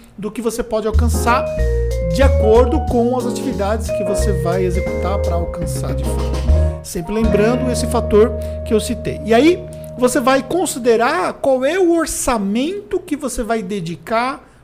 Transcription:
0.93 D#2, open hi-hat
1.13 F#3 C4 F4 G#4
1.26 D#5, closed hi-hat
1.46 open hi-hat
1.57 A#1 A#4, open hi-hat
1.91 C5, closed hi-hat
2.10 open hi-hat
2.22 D#2 C#5, open hi-hat
2.43 F#5
2.54 D2, closed hi-hat
2.75 kick
2.87 A#2, open hi-hat
3.20 G#3 C#4 F#4 A#4, closed hi-hat
3.41 snare, open hi-hat
3.52 D#2, open hi-hat
3.85 A#2 D#5, closed hi-hat
4.06 C4 F4 A#4 C#5
4.18 C2, open hi-hat
4.22 A#4
4.52 closed hi-hat
4.72 D2 C5, open hi-hat
4.86 D#2 A#3 D#4 G#4 C5, open hi-hat
5.24 closed hi-hat
5.47 muted upright bass stroke
5.62 C2, high tom
5.75 high tom
5.89 high tom
6.03 A#3 D#4 G#4 D#5, snare
6.18 snare
6.33 snare
6.44 D#2 D#3 D#5
6.48 D#2 F#3, kick, snare
6.53 F4 C#5
6.98 F5
7.05 A#5
7.13 C#6
7.18 D#2 D#3 F6
7.24 D#2 F#3 F4 D#5, kick, crash
7.31 C#5 A#6
7.43 C#7
7.54 F7

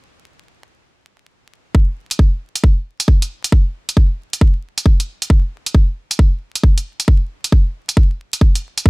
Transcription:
1.75 kick
2.11 closed hi-hat
2.19 kick
2.55 closed hi-hat
2.64 kick
3.00 closed hi-hat
3.08 kick
3.22 closed hi-hat
3.44 closed hi-hat
3.52 kick
3.89 closed hi-hat
3.97 kick
4.33 closed hi-hat
4.41 kick
4.78 closed hi-hat
4.86 kick
5.00 closed hi-hat
5.22 closed hi-hat
5.30 kick
5.66 closed hi-hat
5.75 kick
6.11 closed hi-hat
6.19 kick
6.55 closed hi-hat
6.63 kick
6.78 closed hi-hat
7.00 closed hi-hat
7.08 kick
7.44 closed hi-hat
7.52 kick
7.89 closed hi-hat
7.97 kick
8.33 closed hi-hat
8.41 kick
8.55 closed hi-hat
8.78 closed hi-hat
8.86 kick

